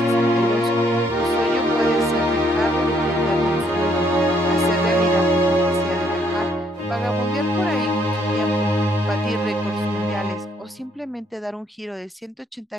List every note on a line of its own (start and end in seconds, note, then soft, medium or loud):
0.00 1.15 A#2 soft
0.00 1.11 C#4 soft
0.00 1.11 F4 soft
0.00 3.63 F4 soft
0.00 3.67 A#4 soft
1.15 3.63 D#2 soft
1.15 6.45 D#4 soft
1.15 3.63 G4 soft
3.67 6.49 F2 soft
3.67 6.45 F4 soft
3.67 6.45 G#4 soft
3.67 6.49 C#5 soft
6.78 10.26 G#2 soft
6.78 10.27 D#4 soft
6.78 10.27 G#4 soft
6.78 10.26 C5 soft